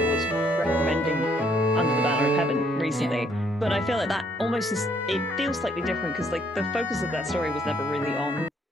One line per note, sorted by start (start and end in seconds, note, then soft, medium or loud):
0.00 0.27 E2 medium
0.00 0.29 E2 medium
0.00 0.61 C#4 medium
0.00 0.62 E4 medium
0.00 0.64 A4 medium
0.00 0.65 A4 medium
0.00 0.32 E5 medium
0.30 0.66 E3 medium
0.30 0.63 E3 medium
0.30 0.66 D5 medium
0.62 1.37 D4 medium
0.62 1.38 E4 soft
0.62 1.38 G#4 medium
0.66 1.00 E2 medium
0.66 1.03 E2 medium
0.66 1.40 B4 medium
0.66 1.03 C#5 medium
1.04 1.43 E3 medium
1.04 1.38 E3 medium
1.04 1.25 B4 medium
1.24 1.43 G#4 medium
1.37 3.60 C#4 medium
1.37 3.61 E4 soft
1.37 3.62 A4 soft
1.37 3.26 C#5 medium
1.41 1.80 A2 medium
1.41 1.76 A2 medium
1.41 2.92 A4 medium
1.79 2.16 B2 medium
1.79 2.13 B2 medium
2.17 2.54 D3 medium
2.17 2.51 D3 medium
2.55 2.91 C#3 medium
2.55 2.89 C#3 medium
2.92 3.29 B2 medium
2.92 3.26 B2 medium
3.30 3.66 G#2 medium
3.30 3.63 G#2 medium
3.62 4.00 B3 soft
3.62 5.78 E4 soft
3.62 5.79 G#4 soft
3.66 3.99 E2 soft
3.66 4.01 E2 medium
3.66 4.00 E4 medium
4.03 4.37 F#2 medium
4.03 4.36 F#2 soft
4.03 4.39 F#4 medium
4.39 4.73 A2 medium
4.39 4.72 A2 soft
4.39 4.57 G#4 medium
4.39 5.85 B4 medium
4.58 4.75 A4 medium
4.75 5.09 G#2 medium
4.75 5.08 G#2 soft
4.75 5.13 B4 medium
5.11 5.45 F#2 medium
5.11 5.44 F#2 soft
5.11 5.32 A4 medium
5.30 5.49 F#4 medium
5.47 5.81 E2 soft
5.47 5.80 E2 soft
5.47 5.83 G#4 medium
5.79 6.17 A3 soft
5.79 7.24 B3 soft
5.79 7.25 F#4 soft
5.79 6.56 D#5 medium
5.84 6.18 D#2 medium
5.84 6.17 D#2 soft
5.84 6.20 F#4 medium
6.20 6.54 E2 medium
6.20 6.54 E2 soft
6.20 6.56 G#4 medium
6.56 6.91 F#2 medium
6.56 6.90 F#2 soft
6.56 7.13 F#4 medium
6.56 7.30 F#5 medium
6.93 7.26 D#2 soft
6.93 7.27 D#2 medium
7.11 7.28 D#4 medium
7.25 7.63 E2 medium
7.25 7.96 G#3 soft
7.25 7.98 B3 soft
7.25 8.03 E4 medium
7.25 7.99 G#4 soft
7.25 8.01 G#5 medium
7.30 7.62 E2 soft
7.65 7.99 G#2 medium
7.65 7.98 G#2 soft
7.97 8.35 C#3 medium
7.97 8.48 G#3 soft
7.97 8.48 E4 soft
7.97 8.48 G#4 soft
8.02 8.34 C#3 soft
8.02 8.38 C#4 medium
8.02 8.48 E5 medium
8.37 8.48 E3 medium
8.37 8.48 E3 soft
8.37 8.48 D#4 medium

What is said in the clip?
was recommending Under the Banner of Heaven recently, but I feel like that almost is. It feels slightly different because like the focus of that story was never really on